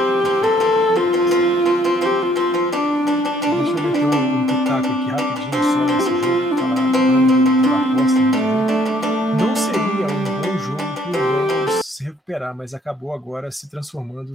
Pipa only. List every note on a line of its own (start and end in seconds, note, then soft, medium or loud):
0.00 0.18 F3 medium
0.00 0.18 C4 medium
0.25 0.39 F3 medium
0.25 0.40 C4 medium
0.43 0.57 F3 medium
0.43 0.58 C4 medium
0.60 0.89 F3 medium
0.60 0.89 C4 medium
0.96 1.10 F3 medium
0.96 1.10 C4 medium
1.13 1.28 F3 medium
1.13 1.28 C4 medium
1.31 1.60 F3 medium
1.31 1.60 C4 medium
1.66 1.80 F3 medium
1.66 1.80 C4 medium
1.84 1.98 F3 medium
1.84 1.99 C4 medium
2.01 2.30 F3 medium
2.01 2.30 C4 medium
2.36 2.51 F3 medium
2.36 2.51 C4 medium
2.54 2.68 F3 medium
2.54 2.69 C4 medium
2.72 3.01 G3 medium
2.72 3.01 D4 medium
3.07 3.21 G3 medium
3.07 3.22 D4 medium
3.25 3.39 G3 medium
3.25 3.39 D4 medium
3.42 3.70 G3 medium
3.42 3.71 D4 medium
3.77 3.92 G3 medium
3.77 3.92 D4 medium
3.94 4.09 G3 medium
3.94 4.09 D4 medium
4.12 4.41 G3 medium
4.12 4.41 D4 medium
4.48 4.62 G3 medium
4.48 4.62 D4 medium
4.66 4.80 G3 medium
4.66 4.80 D4 medium
4.83 5.11 G3 medium
4.83 5.12 D4 medium
5.18 5.32 G3 medium
5.18 5.33 D4 medium
5.36 5.50 G3 medium
5.36 5.50 D4 medium
5.52 5.81 F3 medium
5.52 5.81 C4 medium
5.88 6.02 F3 medium
5.88 6.03 C4 medium
6.06 6.20 F3 medium
6.06 6.20 C4 medium
6.23 6.51 F3 medium
6.23 6.51 C4 medium
6.57 6.72 F3 medium
6.57 6.72 C4 medium
6.76 6.90 F3 medium
6.76 6.90 C4 medium
6.93 7.22 F3 medium
6.93 7.22 C4 loud
7.28 7.43 F3 medium
7.28 7.43 C4 medium
7.46 7.60 F3 medium
7.46 7.60 C4 medium
7.63 7.91 F3 medium
7.63 7.92 C4 medium
7.98 8.12 F3 medium
7.98 8.12 C4 medium
8.16 8.30 F3 medium
8.16 8.30 C4 medium
8.33 8.61 G3 medium
8.33 8.61 D4 medium
8.68 8.82 G3 medium
8.68 8.83 D4 medium
8.85 9.00 G3 medium
8.85 9.00 D4 medium
9.03 9.31 G3 medium
9.03 9.31 D4 medium
9.38 9.53 G3 medium
9.38 9.53 D4 medium
9.55 9.70 G3 medium
9.55 9.70 D4 medium
9.73 10.02 G3 medium
9.73 10.02 D4 medium
10.08 10.23 G3 medium
10.08 10.23 D4 medium
10.25 10.40 G3 medium
10.25 10.40 D4 medium
10.43 10.72 G3 medium
10.43 10.72 D4 medium
10.79 10.93 G3 medium
10.79 10.93 D4 medium
10.96 11.10 G3 medium
10.96 11.11 D4 medium
11.13 11.42 F3 medium
11.13 11.42 C4 medium
11.49 11.63 F3 medium
11.49 11.63 C4 medium
11.67 11.81 F3 medium
11.67 11.81 C4 medium